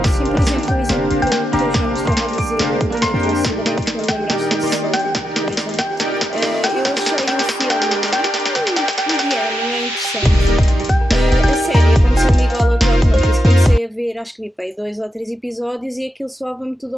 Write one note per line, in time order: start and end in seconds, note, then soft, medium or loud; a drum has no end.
0.00 6.81 A#3 medium
0.00 0.34 A#3 medium
0.00 3.41 C4 medium
0.04 0.35 F1 loud
0.04 3.41 D3 medium
0.04 0.34 D4 medium
0.04 5.11 G4 medium
0.04 0.34 G4 medium
0.04 0.35 G4 medium
0.04 0.34 A#4 medium
0.04 0.34 C5 medium
0.04 0.34 F5 medium
0.04 kick loud
0.04 snare medium
0.04 closed hi-hat medium
0.25 closed hi-hat medium
0.35 0.43 F1 medium
0.35 1.50 A#3 loud
0.35 1.51 D4 medium
0.35 0.45 D4 medium
0.35 0.45 G4 medium
0.35 0.45 A#4 medium
0.35 0.45 C5 medium
0.35 0.45 A#5 medium
0.35 kick loud
0.35 closed hi-hat soft
0.39 1.52 G4 loud
0.39 closed hi-hat medium
0.47 snare medium
0.47 closed hi-hat medium
0.58 closed hi-hat soft
0.63 closed hi-hat medium
0.68 0.84 G5 medium
0.68 kick medium
0.68 closed hi-hat medium
0.89 1.09 F1 loud
0.89 1.08 D4 medium
0.89 1.08 G4 medium
0.89 1.08 A#4 medium
0.89 1.08 C5 medium
0.89 1.08 F5 medium
0.89 snare medium
0.89 closed hi-hat medium
1.10 1.20 F1 loud
1.10 1.19 D4 loud
1.10 1.19 G4 medium
1.10 1.19 A#4 medium
1.10 1.19 C5 medium
1.10 1.19 F5 loud
1.10 closed hi-hat medium
1.22 1.28 F1 medium
1.22 1.30 D4 loud
1.22 1.30 G4 medium
1.22 1.30 A#4 medium
1.22 1.30 C5 medium
1.22 1.30 F5 loud
1.22 1.28 G5 medium
1.22 closed hi-hat soft
1.27 closed hi-hat medium
1.32 1.39 G5 medium
1.32 snare medium
1.32 closed hi-hat medium
1.52 1.72 F1 medium
1.52 1.72 A#3 medium
1.52 1.72 D4 medium
1.52 1.72 G4 medium
1.52 1.73 G4 loud
1.52 1.72 A#4 medium
1.52 1.72 C5 medium
1.52 1.72 F5 loud
1.52 1.69 A#5 medium
1.52 closed hi-hat soft
1.59 closed hi-hat medium
1.73 2.05 F1 loud
1.73 2.04 A#3 medium
1.73 2.04 D4 medium
1.73 2.05 D4 medium
1.73 2.05 G4 medium
1.73 kick loud
1.73 snare medium
1.73 closed hi-hat medium
1.96 closed hi-hat medium
2.05 2.13 F1 medium
2.05 2.89 A#3 medium
2.05 2.90 D4 medium
2.05 2.15 D4 medium
2.05 2.15 G4 medium
2.05 2.15 A#4 medium
2.05 2.15 A#5 loud
2.05 2.23 C6 medium
2.05 kick loud
2.05 closed hi-hat soft
2.09 2.91 G4 loud
2.09 closed hi-hat medium
2.17 snare medium
2.17 closed hi-hat medium
2.29 closed hi-hat soft
2.33 closed hi-hat medium
2.38 2.55 D6 medium
2.38 kick medium
2.38 closed hi-hat medium
2.59 2.77 F1 loud
2.59 2.79 D4 medium
2.59 2.79 G4 medium
2.59 2.79 A#4 medium
2.59 2.79 C5 medium
2.59 2.78 F5 medium
2.59 snare medium
2.59 closed hi-hat medium
2.81 kick loud
2.81 closed hi-hat medium
2.90 3.41 A#3 medium
2.90 3.42 D4 medium
2.90 closed hi-hat soft
2.94 3.43 A#4 medium
2.94 closed hi-hat medium
3.02 3.45 C6 medium
3.02 kick medium
3.02 snare medium
3.02 closed hi-hat medium
3.14 3.43 F2 medium
3.14 3.42 D4 medium
3.14 3.42 G4 medium
3.14 3.42 A#4 medium
3.14 3.42 C5 medium
3.14 3.42 G5 medium
3.23 closed hi-hat soft
3.29 closed hi-hat medium
3.45 3.75 D#1 loud
3.45 6.82 D#3 medium
3.45 5.13 D4 medium
3.45 3.75 A#4 medium
3.45 3.49 G5 medium
3.45 kick loud
3.45 snare medium
3.45 closed hi-hat medium
3.45 riser medium
3.56 3.64 G4 medium
3.66 3.76 G4 medium
3.66 snare medium
3.66 closed hi-hat medium
3.78 3.83 D#1 loud
3.78 3.85 D#4 medium
3.78 3.85 G4 medium
3.78 3.85 A#4 medium
3.78 3.83 A#4 medium
3.78 3.85 D5 medium
3.78 3.85 C6 medium
3.78 kick loud
3.78 closed hi-hat soft
3.82 closed hi-hat medium
3.87 3.91 D5 medium
3.87 snare medium
3.87 closed hi-hat medium
3.99 4.04 D#5 medium
3.99 closed hi-hat soft
4.04 closed hi-hat medium
4.08 4.12 G5 loud
4.08 4.25 G5 medium
4.08 kick medium
4.08 snare medium
4.20 4.28 G4 medium
4.30 4.60 D#1 loud
4.30 4.60 D#4 medium
4.30 4.60 G4 medium
4.30 4.60 A#4 medium
4.30 4.60 D5 medium
4.30 4.34 G5 medium
4.30 4.60 G5 medium
4.30 snare medium
4.30 closed hi-hat medium
4.41 4.49 G4 loud
4.51 4.61 G4 medium
4.51 snare medium
4.51 closed hi-hat medium
4.63 4.69 D#1 medium
4.63 4.70 D#4 medium
4.63 4.70 G4 medium
4.63 4.68 A#4 medium
4.63 4.70 A#4 medium
4.63 4.70 D5 medium
4.63 4.70 C6 medium
4.63 closed hi-hat soft
4.67 closed hi-hat medium
4.72 4.76 D5 medium
4.72 snare medium
4.72 closed hi-hat medium
4.84 4.89 D#5 loud
4.93 4.97 G5 loud
4.93 5.10 G5 medium
4.93 snare medium
4.93 closed hi-hat soft
4.99 closed hi-hat medium
5.05 5.13 G4 medium
5.15 5.45 F1 loud
5.15 6.83 C4 medium
5.15 5.45 D#4 medium
5.15 6.83 F4 loud
5.15 5.45 G4 medium
5.15 5.45 A#4 medium
5.15 5.45 D5 medium
5.15 5.19 G5 medium
5.15 5.45 G5 medium
5.15 kick loud
5.15 snare medium
5.15 closed hi-hat medium
5.26 5.35 G4 loud
5.36 5.46 G4 medium
5.36 snare medium
5.36 closed hi-hat medium
5.48 5.54 F1 loud
5.48 5.56 D#4 medium
5.48 5.56 G4 medium
5.48 5.53 A#4 medium
5.48 5.56 A#4 medium
5.48 5.56 D5 medium
5.48 5.56 C6 medium
5.48 kick loud
5.48 closed hi-hat soft
5.53 closed hi-hat medium
5.57 5.61 D5 medium
5.57 snare medium
5.57 closed hi-hat medium
5.69 5.74 D#5 loud
5.69 closed hi-hat soft
5.74 closed hi-hat medium
5.79 5.83 G5 loud
5.79 5.95 G5 medium
5.79 kick medium
5.79 snare medium
5.79 closed hi-hat medium
5.90 5.98 G4 loud
6.00 6.31 F1 medium
6.00 6.30 D#4 medium
6.00 6.30 G4 medium
6.00 6.30 A#4 medium
6.00 6.30 D5 medium
6.00 6.04 G5 medium
6.00 6.30 G5 medium
6.00 snare medium
6.00 closed hi-hat medium
6.12 6.20 G4 loud
6.21 6.31 G4 medium
6.21 kick loud
6.21 snare medium
6.21 closed hi-hat medium
6.33 6.39 F1 medium
6.33 6.41 D#4 medium
6.33 6.41 G4 medium
6.33 6.41 A#4 medium
6.33 6.38 A#4 medium
6.33 6.41 D5 medium
6.33 6.41 C6 medium
6.33 closed hi-hat soft
6.38 closed hi-hat medium
6.42 6.46 D5 medium
6.42 kick medium
6.42 snare medium
6.42 closed hi-hat medium
6.54 6.60 D#5 loud
6.64 6.68 G5 loud
6.64 6.80 G5 medium
6.64 snare medium
6.64 closed hi-hat soft
6.70 closed hi-hat medium
6.75 6.83 G4 loud
6.85 7.16 F1 loud
6.85 9.38 D3 medium
6.85 9.38 A#3 medium
6.85 9.38 C4 medium
6.85 7.15 D4 medium
6.85 7.15 G4 medium
6.85 9.38 G4 loud
6.85 7.15 A#4 medium
6.85 7.15 D5 medium
6.85 7.01 G5 medium
6.85 6.89 G5 loud
6.85 7.15 G5 medium
6.85 kick loud
6.85 snare medium
6.85 closed hi-hat medium
6.97 7.05 G4 loud
6.97 snare medium
7.06 7.16 G4 medium
7.06 snare medium
7.06 closed hi-hat medium
7.18 7.26 F1 loud
7.18 7.26 D4 medium
7.18 7.23 A#4 medium
7.18 kick loud
7.18 snare medium
7.18 closed hi-hat medium
7.23 closed hi-hat medium
7.27 7.58 F1 medium
7.27 7.58 D4 medium
7.27 7.58 G4 medium
7.27 7.58 A#4 medium
7.27 7.58 D5 medium
7.27 7.44 G5 medium
7.27 7.31 G5 loud
7.27 7.58 G5 medium
7.27 snare loud
7.27 closed hi-hat medium
7.39 7.47 G4 loud
7.39 snare medium
7.39 closed hi-hat medium
7.44 closed hi-hat medium
7.49 7.59 G4 medium
7.49 kick medium
7.49 snare medium
7.49 closed hi-hat medium
7.60 7.68 F1 loud
7.60 7.68 D4 medium
7.60 7.68 G4 medium
7.60 7.66 A#4 medium
7.60 7.68 A#4 medium
7.60 7.68 D5 medium
7.60 7.68 C6 loud
7.60 snare medium
7.70 8.01 F1 loud
7.70 8.00 D4 medium
7.70 8.00 G4 medium
7.70 8.00 A#4 medium
7.70 8.00 D5 medium
7.70 7.86 G5 medium
7.70 7.74 G5 loud
7.70 8.00 G5 medium
7.70 snare medium
7.70 closed hi-hat medium
7.82 7.90 G4 loud
7.82 snare medium
7.91 8.01 G4 medium
7.91 snare loud
7.91 closed hi-hat medium
8.03 8.11 F1 medium
8.03 8.11 D4 medium
8.03 8.11 G4 medium
8.03 8.11 A#4 medium
8.03 8.08 A#4 medium
8.03 8.11 D5 medium
8.03 8.11 C6 loud
8.03 snare medium
8.03 closed hi-hat medium
8.08 closed hi-hat medium
8.13 8.43 F1 loud
8.13 8.43 D4 medium
8.13 8.43 G4 medium
8.13 8.43 A#4 medium
8.13 8.43 D5 medium
8.13 8.29 G5 medium
8.13 8.43 G5 medium
8.13 8.17 G5 loud
8.13 snare medium
8.13 closed hi-hat medium
8.24 8.32 G4 loud
8.24 snare medium
8.34 8.44 G4 medium
8.34 snare loud
8.34 closed hi-hat medium
8.40 closed hi-hat medium
8.46 8.53 F1 loud
8.46 8.53 D4 medium
8.46 8.53 G4 medium
8.46 8.51 A#4 medium
8.46 8.53 A#4 medium
8.46 8.53 D5 medium
8.46 8.53 C6 loud
8.46 snare medium
8.55 8.75 F1 loud
8.55 8.75 D4 medium
8.55 8.75 D5 medium
8.55 8.71 G5 medium
8.55 8.59 G5 loud
8.55 kick loud
8.55 snare loud
8.55 closed hi-hat medium
8.67 8.75 G4 loud
8.67 snare medium
8.76 8.96 F1 medium
8.76 8.96 D4 medium
8.76 8.96 G4 medium
8.76 8.96 A#4 medium
8.76 8.96 D5 medium
8.76 8.93 G5 medium
8.76 8.96 G5 medium
8.76 8.80 G5 loud
8.76 snare loud
8.76 closed hi-hat medium
8.88 8.96 G4 loud
8.88 kick loud
8.88 snare medium
8.88 closed hi-hat medium
8.93 closed hi-hat medium
8.98 9.17 F1 loud
8.98 9.18 D4 medium
8.98 9.18 G4 medium
8.98 9.18 A#4 medium
8.98 9.18 D5 medium
8.98 9.14 G5 loud
8.98 9.18 G5 medium
8.98 9.02 G5 loud
8.98 snare loud
8.98 closed hi-hat medium
9.09 9.18 G4 loud
9.09 snare medium
9.09 closed hi-hat medium
9.14 closed hi-hat medium
9.19 9.38 F1 medium
9.19 9.39 D4 medium
9.19 9.39 G4 medium
9.19 9.39 A#4 medium
9.19 9.39 D5 medium
9.19 9.35 G5 medium
9.19 9.39 G5 medium
9.19 9.23 G5 loud
9.19 kick medium
9.19 snare loud
9.19 closed hi-hat medium
9.31 9.39 G4 loud
9.31 snare loud
9.40 9.44 G5 loud
9.52 9.60 G4 loud
9.62 9.66 G5 loud
9.73 9.81 G4 loud
9.83 9.87 G5 loud
9.95 10.03 G4 loud
10.04 10.08 G5 loud
10.04 high tom medium
10.16 10.24 G4 loud
10.16 mid tom medium
10.25 10.56 D#1 loud
10.25 10.56 D#4 medium
10.25 10.56 G4 medium
10.25 10.35 G4 medium
10.25 10.56 A#4 medium
10.25 10.56 D5 medium
10.25 10.56 G5 medium
10.25 kick loud
10.25 closed hi-hat medium
10.25 crash loud
10.25 impact medium
10.37 10.43 A#4 medium
10.47 10.51 D5 medium
10.47 closed hi-hat medium
10.58 10.64 D#1 loud
10.58 10.66 D#4 medium
10.58 10.66 G4 medium
10.58 10.66 A#4 medium
10.58 10.66 D5 medium
10.58 10.64 D#5 loud
10.58 10.66 C6 loud
10.58 kick loud
10.58 closed hi-hat medium
10.63 closed hi-hat medium
10.68 10.72 G5 loud
10.68 closed hi-hat medium
10.80 10.88 G4 loud
10.80 closed hi-hat medium
10.84 closed hi-hat medium
10.89 10.99 G4 medium
10.89 11.06 G5 medium
10.89 kick medium
10.89 closed hi-hat medium
11.01 11.06 A#4 medium
11.10 11.30 D#1 loud
11.10 11.30 D#4 medium
11.10 11.30 G4 medium
11.10 11.30 A#4 medium
11.10 11.30 D5 medium
11.10 11.15 D5 medium
11.10 11.30 G5 medium
11.10 snare loud
11.10 closed hi-hat medium
11.22 11.28 D#5 loud
11.32 11.41 D#1 loud
11.32 11.41 D#4 loud
11.32 11.41 G4 medium
11.32 11.41 A#4 medium
11.32 11.41 D5 medium
11.32 11.41 G5 loud
11.32 11.36 G5 loud
11.32 closed hi-hat medium
11.43 11.49 D#1 medium
11.43 11.51 D#4 loud
11.43 11.51 G4 medium
11.43 11.52 G4 loud
11.43 11.51 A#4 medium
11.43 11.51 D5 medium
11.43 11.51 G5 loud
11.43 11.50 G5 medium
11.43 closed hi-hat medium
11.48 closed hi-hat medium
11.53 11.63 G4 medium
11.53 11.61 G5 medium
11.53 closed hi-hat medium
11.65 11.70 A#4 medium
11.74 11.94 D#2 loud
11.74 11.93 D#4 loud
11.74 11.93 G4 medium
11.74 11.93 A#4 medium
11.74 11.78 D5 medium
11.74 11.93 D5 medium
11.74 11.93 G5 loud
11.74 11.91 A#5 medium
11.74 closed hi-hat medium
11.80 closed hi-hat medium
11.86 11.91 D#5 loud
11.96 12.26 F1 loud
11.96 12.26 D#4 medium
11.96 12.26 F4 medium
11.96 12.26 A#4 medium
11.96 12.26 C5 medium
11.96 12.26 F5 medium
11.96 12.00 A#5 loud
11.96 kick loud
11.96 closed hi-hat medium
12.07 12.15 A#4 loud
12.17 12.27 A#4 medium
12.17 12.58 G5 medium
12.17 closed hi-hat medium
12.29 12.35 F1 loud
12.29 12.34 C5 medium
12.29 kick loud
12.29 closed hi-hat soft
12.34 closed hi-hat medium
12.38 12.42 D#5 medium
12.38 closed hi-hat medium
12.50 12.55 F5 loud
12.50 closed hi-hat soft
12.55 closed hi-hat medium
12.59 12.92 F5 medium
12.59 12.63 A#5 loud
12.59 kick medium
12.59 closed hi-hat medium
12.71 12.79 A#4 loud
12.81 13.00 F1 loud
12.81 13.00 D#4 medium
12.81 13.00 F4 medium
12.81 12.91 A#4 medium
12.81 13.00 A#4 medium
12.81 13.00 C5 medium
12.81 13.00 F5 medium
12.81 snare loud
12.81 closed hi-hat medium
12.92 12.98 C5 medium
13.02 13.15 F1 medium
13.02 13.11 D#4 loud
13.02 13.11 F4 medium
13.02 13.11 A#4 medium
13.02 13.11 C5 medium
13.02 13.06 D#5 medium
13.02 13.11 F5 loud
13.02 kick loud
13.02 closed hi-hat medium
13.14 13.20 F2 medium
13.14 13.22 D#4 loud
13.14 13.22 F4 medium
13.14 13.22 A#4 medium
13.14 13.56 C5 medium
13.14 13.22 C5 medium
13.14 13.19 F5 loud
13.14 13.22 F5 loud
13.14 closed hi-hat soft
13.19 closed hi-hat medium
13.23 13.27 A#5 loud
13.23 kick medium
13.23 closed hi-hat medium
13.35 13.43 A#4 loud
13.45 13.64 F2 loud
13.45 13.64 D#4 loud
13.45 13.64 F4 medium
13.45 13.54 A#4 medium
13.45 13.64 A#4 medium
13.45 13.64 C5 medium
13.45 13.64 F5 loud
13.45 closed hi-hat medium
13.50 closed hi-hat medium
13.56 13.62 C5 medium
13.66 13.78 F1 loud
13.66 13.78 G4 medium
13.66 13.70 C5 medium
13.66 kick loud
13.66 closed hi-hat medium